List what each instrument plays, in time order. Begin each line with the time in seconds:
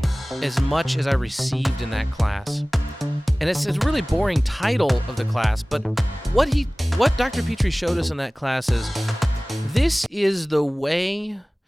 0.04 analog synth bass C2, kick, crash
0.31 analog synth bass C3
0.58 analog synth bass C2, kick, clap
0.85 analog synth bass C3
1.12 analog synth bass C2, kick
1.39 analog synth bass C3
1.52 analog synth bass C3
1.66 analog synth bass B1, kick, clap
1.93 analog synth bass C2
2.20 analog synth bass D2, kick, closed hi-hat
2.47 analog synth bass D3, closed hi-hat
2.74 analog synth bass D2, kick, clap, closed hi-hat
3.01 analog synth bass D3, closed hi-hat
3.28 analog synth bass D2, kick, closed hi-hat
3.55 analog synth bass D3, closed hi-hat
3.68 analog synth bass D3
3.82 analog synth bass F1, kick, clap, closed hi-hat
4.09 analog synth bass G1, closed hi-hat
4.36 analog synth bass A1, kick, closed hi-hat
4.63 analog synth bass A2, closed hi-hat
4.90 analog synth bass A1, kick, clap, closed hi-hat
5.17 analog synth bass A2, closed hi-hat
5.44 analog synth bass A1, kick, closed hi-hat
5.71 analog synth bass A2, closed hi-hat
5.85 analog synth bass A2
5.98 analog synth bass G1, kick, clap, closed hi-hat
6.25 analog synth bass F1, closed hi-hat
6.52 analog synth bass E1, kick, closed hi-hat
6.79 analog synth bass E2, open hi-hat
6.93 clap
7.06 analog synth bass E1, kick, clap, closed hi-hat
7.33 analog synth bass E2, open hi-hat
7.60 analog synth bass E1, kick, closed hi-hat
7.87 analog synth bass E2, open hi-hat
8.01 analog synth bass E2
8.68 analog synth bass A1, kick, closed hi-hat, crash
8.82 analog synth bass A1
8.95 analog synth bass A2, open hi-hat
9.09 clap
9.22 analog synth bass A1, kick, clap, closed hi-hat
9.50 analog synth bass A2, open hi-hat
9.76 analog synth bass A1, kick, closed hi-hat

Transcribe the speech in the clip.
as much as I received in that class. And it's, a really boring title of the class, but what he what Dr. Pitre showed us in that class is this is the way